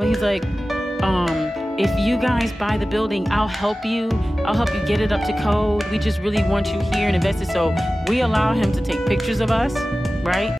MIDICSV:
0, 0, Header, 1, 5, 480
1, 0, Start_track
1, 0, Tempo, 566038
1, 1563, Time_signature, 4, 2, 24, 8
1, 8968, End_track
2, 0, Start_track
2, 0, Title_t, "Grand piano"
2, 0, Program_c, 0, 0
2, 0, Note_on_c, 0, 71, 92
2, 563, Note_off_c, 0, 71, 0
2, 591, Note_on_c, 0, 74, 97
2, 1043, Note_off_c, 0, 74, 0
2, 1071, Note_on_c, 0, 76, 98
2, 1538, Note_off_c, 0, 76, 0
2, 1551, Note_on_c, 0, 76, 92
2, 2963, Note_off_c, 0, 76, 0
2, 3712, Note_on_c, 0, 73, 79
2, 3951, Note_on_c, 0, 74, 91
2, 3965, Note_off_c, 0, 73, 0
2, 4351, Note_off_c, 0, 74, 0
2, 4374, Note_on_c, 0, 79, 76
2, 4431, Note_on_c, 0, 78, 105
2, 4436, Note_off_c, 0, 79, 0
2, 4883, Note_off_c, 0, 78, 0
2, 4911, Note_on_c, 0, 74, 83
2, 5390, Note_on_c, 0, 76, 92
2, 5412, Note_off_c, 0, 74, 0
2, 5842, Note_off_c, 0, 76, 0
2, 5870, Note_on_c, 0, 78, 99
2, 6323, Note_off_c, 0, 78, 0
2, 6350, Note_on_c, 0, 76, 92
2, 6590, Note_on_c, 0, 78, 100
2, 6604, Note_off_c, 0, 76, 0
2, 7042, Note_off_c, 0, 78, 0
2, 7552, Note_on_c, 0, 71, 81
2, 8271, Note_on_c, 0, 74, 97
2, 8299, Note_off_c, 0, 71, 0
2, 8751, Note_on_c, 0, 76, 94
2, 8772, Note_off_c, 0, 74, 0
2, 8968, Note_off_c, 0, 76, 0
2, 8968, End_track
3, 0, Start_track
3, 0, Title_t, "Tine electric piano"
3, 0, Program_c, 1, 4
3, 0, Note_on_c, 1, 61, 82
3, 0, Note_on_c, 1, 62, 75
3, 0, Note_on_c, 1, 71, 89
3, 173, Note_off_c, 1, 61, 0
3, 174, Note_off_c, 1, 62, 0
3, 175, Note_off_c, 1, 71, 0
3, 361, Note_on_c, 1, 61, 69
3, 363, Note_on_c, 1, 62, 62
3, 365, Note_on_c, 1, 71, 74
3, 439, Note_off_c, 1, 61, 0
3, 440, Note_off_c, 1, 62, 0
3, 441, Note_off_c, 1, 71, 0
3, 488, Note_on_c, 1, 59, 70
3, 490, Note_on_c, 1, 62, 68
3, 492, Note_on_c, 1, 71, 85
3, 1060, Note_off_c, 1, 59, 0
3, 1061, Note_off_c, 1, 62, 0
3, 1062, Note_off_c, 1, 71, 0
3, 1321, Note_on_c, 1, 61, 81
3, 1323, Note_on_c, 1, 64, 74
3, 1325, Note_on_c, 1, 69, 89
3, 1712, Note_off_c, 1, 61, 0
3, 1713, Note_off_c, 1, 64, 0
3, 1714, Note_off_c, 1, 69, 0
3, 1802, Note_on_c, 1, 61, 69
3, 1804, Note_on_c, 1, 64, 67
3, 1806, Note_on_c, 1, 69, 82
3, 2094, Note_off_c, 1, 61, 0
3, 2095, Note_off_c, 1, 64, 0
3, 2096, Note_off_c, 1, 69, 0
3, 2281, Note_on_c, 1, 61, 82
3, 2283, Note_on_c, 1, 64, 71
3, 2285, Note_on_c, 1, 69, 91
3, 2763, Note_on_c, 1, 81, 72
3, 2865, Note_off_c, 1, 61, 0
3, 2866, Note_off_c, 1, 64, 0
3, 2867, Note_off_c, 1, 69, 0
3, 2986, Note_off_c, 1, 81, 0
3, 3003, Note_on_c, 1, 79, 68
3, 3121, Note_off_c, 1, 79, 0
3, 3130, Note_on_c, 1, 78, 71
3, 3235, Note_off_c, 1, 78, 0
3, 3243, Note_on_c, 1, 76, 71
3, 3466, Note_off_c, 1, 76, 0
3, 3481, Note_on_c, 1, 62, 82
3, 3483, Note_on_c, 1, 64, 77
3, 3485, Note_on_c, 1, 66, 92
3, 3918, Note_off_c, 1, 62, 0
3, 3919, Note_off_c, 1, 64, 0
3, 3920, Note_off_c, 1, 66, 0
3, 4201, Note_on_c, 1, 62, 69
3, 4203, Note_on_c, 1, 64, 65
3, 4205, Note_on_c, 1, 69, 76
3, 4278, Note_off_c, 1, 62, 0
3, 4279, Note_off_c, 1, 64, 0
3, 4280, Note_off_c, 1, 69, 0
3, 4328, Note_on_c, 1, 62, 73
3, 4330, Note_on_c, 1, 64, 69
3, 4332, Note_on_c, 1, 69, 81
3, 4900, Note_off_c, 1, 62, 0
3, 4901, Note_off_c, 1, 64, 0
3, 4902, Note_off_c, 1, 69, 0
3, 5400, Note_on_c, 1, 64, 74
3, 5402, Note_on_c, 1, 66, 66
3, 5404, Note_on_c, 1, 67, 82
3, 5551, Note_off_c, 1, 64, 0
3, 5552, Note_off_c, 1, 66, 0
3, 5554, Note_off_c, 1, 67, 0
3, 5640, Note_on_c, 1, 64, 72
3, 5642, Note_on_c, 1, 66, 70
3, 5644, Note_on_c, 1, 67, 78
3, 5933, Note_off_c, 1, 64, 0
3, 5934, Note_off_c, 1, 66, 0
3, 5935, Note_off_c, 1, 67, 0
3, 6121, Note_on_c, 1, 64, 66
3, 6123, Note_on_c, 1, 66, 64
3, 6125, Note_on_c, 1, 69, 75
3, 6705, Note_off_c, 1, 64, 0
3, 6706, Note_off_c, 1, 66, 0
3, 6707, Note_off_c, 1, 69, 0
3, 7081, Note_on_c, 1, 61, 80
3, 7083, Note_on_c, 1, 62, 71
3, 7086, Note_on_c, 1, 71, 90
3, 7853, Note_off_c, 1, 61, 0
3, 7854, Note_off_c, 1, 62, 0
3, 7855, Note_off_c, 1, 71, 0
3, 8041, Note_on_c, 1, 61, 70
3, 8043, Note_on_c, 1, 62, 63
3, 8045, Note_on_c, 1, 71, 75
3, 8118, Note_off_c, 1, 61, 0
3, 8120, Note_off_c, 1, 62, 0
3, 8121, Note_off_c, 1, 71, 0
3, 8168, Note_on_c, 1, 59, 77
3, 8170, Note_on_c, 1, 62, 69
3, 8172, Note_on_c, 1, 66, 81
3, 8740, Note_off_c, 1, 59, 0
3, 8741, Note_off_c, 1, 62, 0
3, 8742, Note_off_c, 1, 66, 0
3, 8968, End_track
4, 0, Start_track
4, 0, Title_t, "FM bass"
4, 0, Program_c, 2, 39
4, 3483, Note_on_c, 2, 38, 95
4, 3745, Note_off_c, 2, 38, 0
4, 3849, Note_on_c, 2, 38, 87
4, 4021, Note_off_c, 2, 38, 0
4, 4090, Note_on_c, 2, 38, 91
4, 4433, Note_off_c, 2, 38, 0
4, 4570, Note_on_c, 2, 38, 89
4, 4913, Note_off_c, 2, 38, 0
4, 5050, Note_on_c, 2, 38, 91
4, 5221, Note_off_c, 2, 38, 0
4, 5403, Note_on_c, 2, 40, 94
4, 5665, Note_off_c, 2, 40, 0
4, 5769, Note_on_c, 2, 40, 86
4, 5941, Note_off_c, 2, 40, 0
4, 6010, Note_on_c, 2, 40, 90
4, 6353, Note_off_c, 2, 40, 0
4, 6490, Note_on_c, 2, 40, 84
4, 6833, Note_off_c, 2, 40, 0
4, 6970, Note_on_c, 2, 40, 90
4, 7051, Note_off_c, 2, 40, 0
4, 7083, Note_on_c, 2, 35, 98
4, 7516, Note_off_c, 2, 35, 0
4, 7689, Note_on_c, 2, 35, 84
4, 7861, Note_off_c, 2, 35, 0
4, 7930, Note_on_c, 2, 35, 87
4, 8272, Note_off_c, 2, 35, 0
4, 8410, Note_on_c, 2, 35, 84
4, 8753, Note_off_c, 2, 35, 0
4, 8890, Note_on_c, 2, 35, 90
4, 8968, Note_off_c, 2, 35, 0
4, 8968, End_track
5, 0, Start_track
5, 0, Title_t, "Drums"
5, 9, Note_on_c, 9, 36, 91
5, 94, Note_off_c, 9, 36, 0
5, 122, Note_on_c, 9, 26, 112
5, 206, Note_off_c, 9, 26, 0
5, 361, Note_on_c, 9, 36, 88
5, 446, Note_off_c, 9, 36, 0
5, 843, Note_on_c, 9, 36, 83
5, 928, Note_off_c, 9, 36, 0
5, 1084, Note_on_c, 9, 26, 104
5, 1169, Note_off_c, 9, 26, 0
5, 1563, Note_on_c, 9, 36, 116
5, 1648, Note_off_c, 9, 36, 0
5, 1929, Note_on_c, 9, 36, 86
5, 2014, Note_off_c, 9, 36, 0
5, 2042, Note_on_c, 9, 26, 114
5, 2127, Note_off_c, 9, 26, 0
5, 2281, Note_on_c, 9, 36, 87
5, 2366, Note_off_c, 9, 36, 0
5, 2763, Note_on_c, 9, 36, 83
5, 2848, Note_off_c, 9, 36, 0
5, 3005, Note_on_c, 9, 26, 110
5, 3089, Note_off_c, 9, 26, 0
5, 3483, Note_on_c, 9, 36, 115
5, 3568, Note_off_c, 9, 36, 0
5, 3849, Note_on_c, 9, 36, 91
5, 3934, Note_off_c, 9, 36, 0
5, 3962, Note_on_c, 9, 26, 112
5, 4047, Note_off_c, 9, 26, 0
5, 4201, Note_on_c, 9, 36, 87
5, 4286, Note_off_c, 9, 36, 0
5, 4683, Note_on_c, 9, 36, 87
5, 4768, Note_off_c, 9, 36, 0
5, 4925, Note_on_c, 9, 26, 107
5, 5009, Note_off_c, 9, 26, 0
5, 5403, Note_on_c, 9, 36, 113
5, 5403, Note_on_c, 9, 42, 86
5, 5487, Note_off_c, 9, 42, 0
5, 5488, Note_off_c, 9, 36, 0
5, 5645, Note_on_c, 9, 42, 78
5, 5730, Note_off_c, 9, 42, 0
5, 5769, Note_on_c, 9, 36, 89
5, 5854, Note_off_c, 9, 36, 0
5, 5881, Note_on_c, 9, 42, 91
5, 5882, Note_on_c, 9, 26, 112
5, 5966, Note_off_c, 9, 42, 0
5, 5967, Note_off_c, 9, 26, 0
5, 6120, Note_on_c, 9, 42, 78
5, 6121, Note_on_c, 9, 36, 89
5, 6205, Note_off_c, 9, 36, 0
5, 6205, Note_off_c, 9, 42, 0
5, 6362, Note_on_c, 9, 42, 88
5, 6447, Note_off_c, 9, 42, 0
5, 6602, Note_on_c, 9, 42, 62
5, 6603, Note_on_c, 9, 36, 81
5, 6687, Note_off_c, 9, 42, 0
5, 6688, Note_off_c, 9, 36, 0
5, 6843, Note_on_c, 9, 42, 87
5, 6844, Note_on_c, 9, 26, 106
5, 6928, Note_off_c, 9, 42, 0
5, 6929, Note_off_c, 9, 26, 0
5, 7082, Note_on_c, 9, 42, 79
5, 7167, Note_off_c, 9, 42, 0
5, 7322, Note_on_c, 9, 42, 84
5, 7323, Note_on_c, 9, 36, 120
5, 7407, Note_off_c, 9, 42, 0
5, 7408, Note_off_c, 9, 36, 0
5, 7565, Note_on_c, 9, 42, 76
5, 7650, Note_off_c, 9, 42, 0
5, 7689, Note_on_c, 9, 36, 88
5, 7774, Note_off_c, 9, 36, 0
5, 7800, Note_on_c, 9, 42, 91
5, 7801, Note_on_c, 9, 26, 118
5, 7885, Note_off_c, 9, 42, 0
5, 7886, Note_off_c, 9, 26, 0
5, 8040, Note_on_c, 9, 42, 78
5, 8041, Note_on_c, 9, 36, 89
5, 8125, Note_off_c, 9, 36, 0
5, 8125, Note_off_c, 9, 42, 0
5, 8283, Note_on_c, 9, 42, 87
5, 8367, Note_off_c, 9, 42, 0
5, 8522, Note_on_c, 9, 42, 65
5, 8523, Note_on_c, 9, 36, 86
5, 8607, Note_off_c, 9, 42, 0
5, 8608, Note_off_c, 9, 36, 0
5, 8763, Note_on_c, 9, 42, 86
5, 8764, Note_on_c, 9, 26, 107
5, 8848, Note_off_c, 9, 42, 0
5, 8849, Note_off_c, 9, 26, 0
5, 8968, End_track
0, 0, End_of_file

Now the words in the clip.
He's like, um, if you guys buy the building, I'll help you. I'll help you get it up to code. We just really want you here and invested. So we allow him to take pictures of us, right?